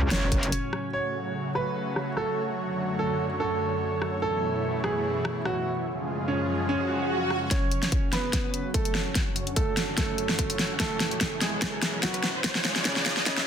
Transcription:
0.00 0.90 A2 medium
0.00 0.90 C#3 medium
0.00 0.90 F#3 medium
0.00 0.90 C#4 medium
0.00 0.92 F#4 medium
0.11 0.51 F#1 loud
0.11 0.86 C#4 medium
0.11 0.86 C#5 loud
0.11 snare loud
0.11 closed hi-hat medium
0.32 kick medium
0.32 closed hi-hat medium
0.43 closed hi-hat medium
0.52 closed hi-hat medium
0.73 cross-stick medium
0.93 2.56 C#3 medium
0.93 4.19 F#3 medium
0.93 4.19 A3 medium
0.93 4.19 F#4 medium
0.93 5.83 C#5 medium
0.93 1.48 C#5 medium
1.55 2.09 B4 medium
1.55 cross-stick medium
1.96 cross-stick medium
2.17 2.41 A4 medium
2.17 cross-stick medium
2.58 5.83 F#2 medium
2.58 4.21 D3 medium
2.99 3.23 A4 medium
3.40 4.15 A4 medium
4.02 cross-stick soft
4.22 5.85 B2 medium
4.22 5.85 E3 medium
4.22 5.85 A3 medium
4.22 5.85 E4 medium
4.22 4.76 A4 medium
4.84 5.38 G#4 medium
4.84 cross-stick medium
5.25 cross-stick medium
5.45 5.70 F#4 medium
5.45 cross-stick medium
5.87 7.49 F#2 medium
5.87 7.49 C#3 medium
5.87 7.49 F3 medium
5.87 7.49 G#3 medium
5.87 7.49 F4 medium
5.87 7.49 G#4 medium
6.28 6.52 C#4 medium
6.69 7.43 C#4 medium
6.69 swell medium
7.30 cross-stick soft
7.51 9.14 C#3 medium
7.51 10.77 F#3 medium
7.51 8.05 C#4 medium
7.51 12.40 C#4 medium
7.51 10.77 F#4 medium
7.51 8.05 C#5 medium
7.51 12.40 C#5 medium
7.51 kick medium
7.51 snare soft
7.51 closed hi-hat medium
7.51 riser medium
7.71 closed hi-hat medium
7.83 snare soft
7.83 closed hi-hat soft
7.92 kick loud
7.92 closed hi-hat medium
8.13 8.67 B3 medium
8.13 8.67 B4 medium
8.13 snare medium
8.13 closed hi-hat medium
8.33 kick loud
8.33 snare soft
8.33 closed hi-hat medium
8.54 closed hi-hat medium
8.74 8.99 A3 medium
8.74 8.99 A4 medium
8.74 kick loud
8.74 closed hi-hat medium
8.85 closed hi-hat medium
8.95 snare medium
9.15 13.47 F#2 medium
9.15 10.78 D3 medium
9.15 kick medium
9.15 snare medium
9.15 closed hi-hat medium
9.36 closed hi-hat medium
9.47 closed hi-hat soft
9.56 9.81 A3 medium
9.56 9.81 A4 medium
9.56 kick medium
9.56 closed hi-hat medium
9.77 snare medium
9.77 closed hi-hat medium
9.97 10.72 A3 medium
9.97 10.72 A4 medium
9.97 kick loud
9.97 snare medium
9.97 closed hi-hat medium
10.18 closed hi-hat medium
10.29 snare medium
10.39 kick medium
10.39 closed hi-hat medium
10.50 closed hi-hat medium
10.59 snare medium
10.59 closed hi-hat soft
10.80 12.42 B2 medium
10.80 12.42 E3 medium
10.80 11.34 A3 medium
10.80 12.42 E4 medium
10.80 11.34 A4 loud
10.80 kick loud
10.80 snare medium
10.80 closed hi-hat medium
11.00 snare medium
11.00 closed hi-hat soft
11.11 closed hi-hat soft
11.21 kick loud
11.21 snare medium
11.21 closed hi-hat medium
11.41 11.95 G#3 medium
11.41 11.95 G#4 medium
11.41 snare medium
11.41 closed hi-hat medium
11.62 kick loud
11.62 snare medium
11.62 closed hi-hat medium
11.82 snare medium
11.82 closed hi-hat medium
12.03 12.28 F#3 medium
12.03 12.28 F#4 medium
12.03 kick medium
12.03 snare medium
12.03 closed hi-hat medium
12.14 closed hi-hat medium
12.23 snare medium
12.44 13.47 C#3 medium
12.44 13.47 F3 medium
12.44 13.47 G#3 medium
12.44 13.47 F4 medium
12.44 13.47 G#4 medium
12.44 kick loud
12.44 snare medium
12.44 closed hi-hat medium
12.55 snare medium
12.65 snare loud
12.65 closed hi-hat soft
12.76 snare medium
12.76 closed hi-hat soft
12.85 13.10 C#3 medium
12.85 13.10 C#4 medium
12.85 kick loud
12.85 snare loud
12.85 closed hi-hat medium
12.96 snare medium
13.06 snare loud
13.06 closed hi-hat medium
13.17 snare medium
13.26 13.47 C#3 medium
13.26 13.47 C#4 medium
13.26 kick loud
13.26 snare loud
13.26 closed hi-hat medium
13.37 snare loud

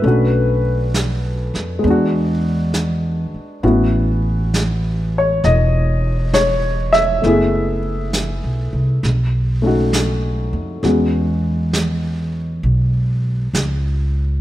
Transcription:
0.00 1.49 B1 medium
0.00 1.82 A3 soft
0.00 0.61 B4 medium
0.04 1.84 C#4 soft
0.04 1.84 D4 soft
0.04 1.85 F#4 soft
0.04 brush sweep soft
0.94 snare soft
0.94 hi-hat pedal soft
1.54 1.82 F2 medium
1.54 snare soft
1.79 3.61 G#3 soft
1.79 3.62 B3 soft
1.84 3.29 E2 medium
1.84 3.64 D4 soft
1.84 brush sweep soft
1.90 3.63 F#4 medium
2.74 snare soft
2.74 hi-hat pedal soft
3.34 muted upright bass stroke soft
3.63 5.39 A1 medium
3.63 7.22 B3 soft
3.63 7.23 C#4 soft
3.63 7.23 E4 soft
3.63 7.23 F#4 medium
3.63 brush sweep soft
4.54 snare soft
4.54 hi-hat pedal soft
5.18 5.46 C#5 medium
5.44 7.19 E1 medium
5.44 6.30 D#5 medium
5.44 brush sweep soft
5.44 snare soft
6.33 6.95 C#5 medium
6.33 snare soft
6.33 hi-hat pedal soft
6.93 7.78 E5 medium
6.93 snare soft
7.22 8.39 F#1 medium
7.22 9.02 A3 soft
7.22 9.03 B3 soft
7.22 9.04 E4 soft
7.22 brush sweep soft
7.22 snare soft
7.27 9.05 G#4 medium
8.13 snare soft
8.13 hi-hat pedal medium
8.44 8.71 B1 medium
8.73 9.01 C2 medium
9.03 10.49 B1 medium
9.03 brush sweep soft
9.03 snare soft
9.62 10.83 A3 soft
9.62 10.83 C#4 soft
9.62 10.84 D#4 soft
9.67 10.84 F#4 soft
9.93 snare soft
9.93 hi-hat pedal medium
10.53 10.81 F2 medium
10.83 12.59 E2 medium
10.83 14.40 G#3 soft
10.83 14.40 B3 soft
10.83 14.40 C#4 soft
10.83 14.40 F#4 soft
10.83 brush sweep soft
10.83 snare soft
11.73 snare soft
11.73 hi-hat pedal soft
12.63 13.50 B1 medium
12.63 brush sweep soft
13.53 14.40 C#2 medium
13.53 snare soft
13.53 hi-hat pedal soft

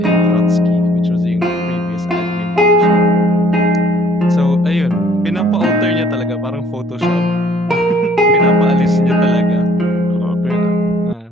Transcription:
0.00 2.80 F2 medium
0.00 2.82 G#3 soft
0.00 1.42 G#4 soft
0.05 2.13 D#4 medium
1.41 2.86 F3 medium
1.41 2.09 F4 medium
2.11 2.57 F4 medium
2.58 3.51 G#4 medium
2.81 4.90 F2 medium
2.81 4.94 G#3 soft
2.81 3.52 D#4 soft
3.53 5.60 D#4 soft
3.53 5.64 G#4 soft
4.21 5.67 F3 soft
4.91 5.36 G2 soft
5.37 5.61 G#2 medium
5.61 8.41 A#2 medium
5.61 7.73 D#4 medium
7.01 8.44 F3 medium
7.01 7.70 F4 medium
7.71 8.17 A#4 medium
8.18 9.10 G#4 medium
8.40 11.13 F2 medium
8.40 9.09 G#3 soft
8.40 9.11 D#4 soft
9.10 10.49 G#3 soft
9.10 11.13 D#4 soft
9.10 11.13 G#4 soft
9.80 11.13 F3 medium
10.50 11.13 G#3 soft

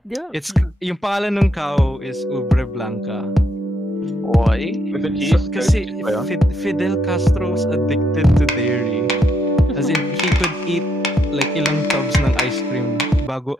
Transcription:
0.56 6.41 G3 medium
0.56 kick medium
0.91 13.27 D4 medium
1.12 3.29 F#4 medium
1.12 3.29 B4 medium
1.41 13.27 D5 medium
1.41 kick medium
1.78 kick loud
2.51 kick loud
3.37 5.24 E4 medium
3.37 5.24 A4 medium
3.37 kick medium
4.34 kick loud
4.46 kick loud
4.65 11.10 F#4 medium
4.65 11.10 B4 medium
5.32 kick loud
5.68 kick loud
6.41 8.37 G2 medium
6.41 kick medium
6.82 8.36 A3 medium
7.27 kick loud
8.24 kick loud
8.27 kick medium
8.29 kick medium
8.32 kick medium
8.34 13.27 G3 medium
8.34 kick soft
8.36 kick loud
8.49 finger snap medium
9.10 finger snap soft
9.22 kick medium
9.58 kick loud
9.95 finger snap medium
10.19 finger snap soft
10.24 finger snap soft
10.28 finger snap soft
10.32 finger snap soft
10.32 kick medium
10.36 finger snap soft
10.40 finger snap soft
10.44 finger snap medium
10.50 13.05 A4 medium
11.05 finger snap soft
11.13 13.05 E4 medium
11.13 kick medium
11.41 finger snap soft
11.66 finger snap medium
11.90 finger snap medium
12.14 finger snap soft
12.14 kick loud
12.27 kick medium
12.39 finger snap medium
12.84 13.27 F#4 medium
13.00 finger snap soft
13.12 13.27 B4 medium
13.12 kick medium

